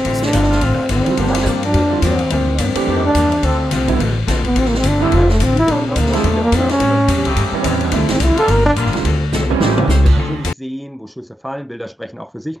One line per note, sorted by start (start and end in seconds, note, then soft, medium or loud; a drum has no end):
0.00 0.26 C4 medium
0.05 0.32 A1 medium
0.05 0.23 D3 medium
0.05 0.24 A3 medium
0.05 0.24 C4 soft
0.05 0.25 F4 medium
0.05 kick soft
0.05 ride medium
0.22 0.66 D4 loud
0.22 snare medium
0.33 0.60 G1 medium
0.33 0.52 D3 medium
0.33 0.49 D3 soft
0.33 0.49 G3 soft
0.33 0.52 A3 medium
0.33 0.49 C4 soft
0.33 0.52 C4 medium
0.33 0.50 E4 medium
0.33 0.52 F4 medium
0.33 kick soft
0.33 hi-hat pedal medium
0.33 ride medium
0.43 snare soft
0.50 0.87 D3 loud
0.50 0.88 A3 medium
0.50 0.88 C4 medium
0.50 0.88 F4 loud
0.50 snare soft
0.61 0.77 A1 medium
0.61 0.80 D3 soft
0.61 0.80 A3 soft
0.61 0.81 C4 soft
0.61 0.91 C4 medium
0.61 0.81 F4 medium
0.61 kick soft
0.61 ride medium
0.78 muted upright bass stroke soft
0.89 1.05 G#1 medium
0.89 1.08 D3 medium
0.89 1.08 A3 medium
0.89 1.08 C4 medium
0.89 1.19 C4 medium
0.89 1.09 F4 medium
0.89 kick soft
0.89 hi-hat pedal soft
0.89 ride medium
1.06 1.44 D3 medium
1.06 1.44 G3 medium
1.06 1.44 C4 medium
1.06 1.45 F4 medium
1.06 muted upright bass stroke soft
1.06 ride soft
1.17 1.45 G1 medium
1.17 1.36 G2 medium
1.17 1.36 F3 medium
1.17 1.96 F3 loud
1.17 1.95 A#3 medium
1.17 1.36 A#3 medium
1.17 1.61 C4 medium
1.17 1.96 D4 medium
1.17 1.37 D4 medium
1.17 1.96 G4 loud
1.17 kick soft
1.17 ride medium
1.27 snare soft
1.35 snare soft
1.35 ride medium
1.46 1.73 G2 medium
1.46 1.64 G2 medium
1.46 1.64 F3 medium
1.46 1.65 A#3 medium
1.46 1.65 D4 medium
1.46 kick soft
1.46 hi-hat pedal medium
1.63 2.06 D4 loud
1.63 ride medium
1.74 2.01 F2 medium
1.74 1.92 G2 soft
1.74 1.93 F3 medium
1.74 1.93 A#3 soft
1.74 1.94 D4 medium
1.74 kick soft
1.74 ride medium
1.90 2.01 D3 medium
1.90 2.01 G3 medium
1.90 2.01 C4 medium
1.90 2.02 F4 medium
2.02 2.29 E2 loud
2.02 2.21 G2 medium
2.02 2.21 F3 medium
2.02 2.21 A#3 medium
2.02 2.31 C4 medium
2.02 2.21 D4 medium
2.02 kick soft
2.02 hi-hat pedal medium
2.02 ride medium
2.19 ride soft
2.30 2.57 D2 medium
2.30 2.48 G2 medium
2.30 2.49 F3 medium
2.30 2.49 A#3 medium
2.30 2.60 C4 medium
2.30 2.50 D4 medium
2.30 kick soft
2.30 ride medium
2.58 2.74 G2 medium
2.58 2.77 G2 medium
2.58 2.77 F3 medium
2.58 2.77 A#3 medium
2.58 3.01 C4 medium
2.58 2.77 D4 medium
2.58 kick soft
2.58 hi-hat pedal medium
2.58 ride medium
2.75 3.13 E3 medium
2.75 3.13 A3 medium
2.75 3.13 D4 medium
2.75 3.13 G4 medium
2.75 muted upright bass stroke soft
2.75 ride medium
2.86 3.14 F2 medium
2.86 3.04 G2 soft
2.86 3.05 F3 soft
2.86 3.05 A#3 soft
2.86 3.29 D4 medium
2.86 3.05 D4 soft
2.86 3.29 G4 loud
2.86 kick soft
3.06 3.47 D4 loud
3.15 3.42 E2 medium
3.15 3.33 G2 medium
3.15 3.33 F3 medium
3.15 3.34 A#3 medium
3.15 3.34 D4 medium
3.15 kick soft
3.15 hi-hat pedal medium
3.15 ride medium
3.32 ride soft
3.42 3.70 D2 medium
3.42 3.61 D3 soft
3.42 3.70 F3 medium
3.42 3.61 A3 soft
3.42 3.69 C4 medium
3.42 3.62 C4 medium
3.42 3.72 C4 medium
3.42 3.69 D4 medium
3.42 3.62 F4 medium
3.42 3.70 A4 loud
3.42 kick soft
3.42 ride medium
3.70 3.98 C2 medium
3.70 3.89 D3 medium
3.70 3.82 F3 medium
3.70 3.89 A3 medium
3.70 3.82 C4 medium
3.70 3.89 C4 medium
3.70 4.14 C4 medium
3.70 3.82 D4 medium
3.70 3.82 F4 medium
3.70 3.90 F4 medium
3.70 kick soft
3.70 hi-hat pedal medium
3.70 ride medium
3.88 3.98 D3 medium
3.88 3.98 G3 medium
3.88 3.98 C4 medium
3.88 3.99 E4 medium
3.88 kick medium
3.88 ride medium
3.99 4.26 A1 medium
3.99 4.17 D3 soft
3.99 4.17 A3 soft
3.99 4.18 C4 soft
3.99 4.18 F4 medium
3.99 ride medium
4.27 4.54 A#1 medium
4.27 4.45 D3 medium
4.27 4.45 A3 medium
4.27 4.46 C4 medium
4.27 4.46 F4 medium
4.27 kick soft
4.27 snare soft
4.27 hi-hat pedal medium
4.27 ride medium
4.44 4.60 B3 medium
4.44 kick medium
4.44 ride soft
4.55 4.82 A1 medium
4.55 4.73 D3 medium
4.55 4.74 A3 medium
4.55 4.74 C4 medium
4.55 4.69 C4 medium
4.55 4.74 F4 medium
4.55 kick soft
4.55 ride medium
4.65 4.79 A#3 medium
4.65 snare soft
4.74 4.89 C4 medium
4.74 snare medium
4.83 5.10 G1 medium
4.83 5.02 D3 medium
4.83 5.02 A3 medium
4.83 5.02 C4 medium
4.83 5.02 F4 medium
4.83 kick soft
4.83 hi-hat pedal medium
4.83 ride medium
4.88 5.05 D4 medium
5.00 5.10 D3 medium
5.00 5.38 F3 loud
5.00 5.11 G3 medium
5.00 5.38 C4 medium
5.00 5.11 C4 medium
5.00 5.38 D4 loud
5.00 5.11 E4 medium
5.00 5.17 E4 medium
5.00 5.38 A4 loud
5.11 5.39 F1 medium
5.11 5.29 D3 soft
5.11 5.30 A3 soft
5.11 5.30 C4 soft
5.11 5.31 F4 medium
5.11 5.30 F4 loud
5.11 kick soft
5.11 ride medium
5.29 5.44 A3 medium
5.29 snare medium
5.39 5.67 A1 medium
5.39 5.58 D3 medium
5.39 5.58 A3 medium
5.39 5.58 C4 medium
5.39 5.59 F4 medium
5.39 kick soft
5.39 hi-hat pedal medium
5.39 ride medium
5.57 5.74 E4 loud
5.57 ride soft
5.67 5.95 A#1 medium
5.67 5.85 A#2 medium
5.67 5.86 F3 medium
5.67 5.86 A3 medium
5.67 5.87 D4 medium
5.67 kick soft
5.67 ride medium
5.73 5.87 D4 medium
5.87 6.01 C4 medium
5.95 6.23 D2 medium
5.95 6.14 A#2 medium
5.95 6.15 F3 medium
5.95 6.15 A3 medium
5.95 6.15 D4 medium
5.95 kick soft
5.95 hi-hat pedal medium
5.95 ride medium
5.99 6.17 A#3 medium
6.06 snare soft
6.12 6.23 D3 medium
6.12 6.50 F3 loud
6.12 6.23 G3 medium
6.12 6.29 G#3 medium
6.12 6.49 A#3 medium
6.12 6.23 C4 medium
6.12 6.50 D4 medium
6.12 6.23 E4 medium
6.12 6.50 A4 loud
6.12 snare soft
6.12 ride medium
6.23 6.51 E2 medium
6.23 6.42 A#2 soft
6.23 6.42 F3 soft
6.23 6.43 A3 medium
6.23 6.42 A3 medium
6.23 6.43 D4 medium
6.23 kick soft
6.23 ride medium
6.44 6.57 A#3 loud
6.52 6.79 F2 medium
6.52 6.70 A#2 medium
6.52 6.70 F3 medium
6.52 6.71 A3 medium
6.52 6.71 D4 medium
6.52 kick soft
6.52 hi-hat pedal medium
6.52 ride medium
6.56 6.71 C4 medium
6.69 7.33 C#4 loud
6.69 snare soft
6.69 ride soft
6.80 7.07 A2 medium
6.80 6.98 A2 medium
6.80 6.99 G3 medium
6.80 6.99 C4 medium
6.80 6.99 C#4 medium
6.80 kick soft
6.80 ride medium
7.08 7.16 F2 medium
7.08 7.26 A2 medium
7.08 7.27 G3 medium
7.08 7.27 C4 medium
7.08 7.27 C#4 medium
7.08 kick soft
7.08 hi-hat pedal medium
7.08 ride medium
7.16 7.25 E2 medium
7.25 7.35 C#2 medium
7.25 7.62 C#3 loud
7.25 7.62 A3 loud
7.25 7.62 C4 loud
7.25 7.62 G4 loud
7.25 ride medium
7.36 7.51 G2 loud
7.36 7.54 A2 medium
7.36 7.54 G3 medium
7.36 7.55 C4 medium
7.36 7.55 C#4 medium
7.36 kick soft
7.36 ride medium
7.52 7.90 E3 medium
7.52 7.90 G3 medium
7.52 7.91 C4 medium
7.52 7.91 C#4 medium
7.52 muted upright bass stroke soft
7.64 7.91 E2 loud
7.64 7.82 A2 medium
7.64 7.82 G3 medium
7.64 7.83 C4 medium
7.64 7.83 C#4 medium
7.64 kick soft
7.64 hi-hat pedal medium
7.64 ride medium
7.81 ride soft
7.92 8.00 D2 medium
7.92 8.07 D3 medium
7.92 8.10 D3 medium
7.92 8.07 G3 medium
7.92 8.11 A3 medium
7.92 8.08 C4 medium
7.92 8.11 C4 medium
7.92 8.08 E4 medium
7.92 8.12 F4 medium
7.92 kick soft
7.92 ride medium
7.96 8.10 A3 medium
8.00 8.09 C2 medium
8.09 8.19 A1 medium
8.09 8.25 C4 medium
8.09 snare medium
8.09 ride medium
8.20 8.36 C2 loud
8.20 8.39 D3 medium
8.20 8.39 A3 medium
8.20 8.39 C4 medium
8.20 8.38 E4 medium
8.20 8.40 F4 medium
8.20 kick soft
8.20 hi-hat pedal medium
8.20 ride medium
8.36 8.74 D3 loud
8.36 8.74 G3 loud
8.36 8.74 A#3 loud
8.36 8.74 F4 loud
8.36 8.52 A4 loud
8.36 muted upright bass stroke soft
8.36 ride medium
8.48 8.75 G1 medium
8.48 8.67 G2 soft
8.48 8.67 F3 medium
8.48 8.68 A#3 medium
8.48 8.68 D4 medium
8.48 8.65 A#4 medium
8.48 kick soft
8.48 ride medium
8.66 8.72 D4 loud
8.76 8.86 A#1 loud
8.76 8.95 G2 medium
8.76 9.05 D3 loud
8.76 8.95 F3 medium
8.76 9.05 G3 loud
8.76 9.05 A#3 loud
8.76 8.95 A#3 medium
8.76 8.95 D4 medium
8.76 9.05 F4 loud
8.76 kick soft
8.76 hi-hat pedal medium
8.76 ride medium
8.86 8.95 G1 medium
8.86 snare soft
8.93 9.04 F1 medium
8.93 9.03 D3 medium
8.93 9.04 G3 medium
8.93 9.04 C4 medium
8.93 9.04 F4 medium
8.93 snare soft
8.93 ride soft
9.05 9.32 D2 loud
9.05 9.23 D3 medium
9.05 9.23 C4 medium
9.05 9.23 F4 medium
9.05 9.24 A4 medium
9.05 kick soft
9.05 ride medium
9.32 9.60 C2 loud
9.32 9.51 D3 medium
9.32 9.51 C4 medium
9.32 9.51 F4 medium
9.32 9.52 A4 medium
9.32 snare medium
9.32 hi-hat pedal medium
9.50 9.87 E3 medium
9.50 9.87 G3 medium
9.50 9.87 C4 medium
9.50 9.87 C#4 loud
9.60 9.87 A1 medium
9.60 10.03 C#3 medium
9.60 9.79 A3 soft
9.60 10.03 A3 medium
9.60 9.79 C#4 medium
9.60 10.03 G4 loud
9.60 9.79 G4 medium
9.60 9.80 C5 medium
9.60 snare medium
9.78 mid tom medium
9.88 10.15 C#2 loud
9.88 10.07 A3 medium
9.88 10.07 C#4 medium
9.88 10.08 G4 medium
9.88 10.08 C5 medium
9.88 snare medium
9.88 hi-hat pedal medium
10.06 kick medium
10.06 crash medium
10.16 10.43 D2 medium
10.16 10.35 D3 medium
10.16 10.35 C4 medium
10.16 10.36 F4 medium
10.16 10.36 A4 medium
10.16 kick soft
10.44 10.53 E2 medium
10.44 10.53 D3 medium
10.44 10.53 C4 medium
10.44 10.53 F4 medium
10.44 10.53 A4 medium
10.44 kick soft
10.44 hi-hat pedal medium
10.44 ride medium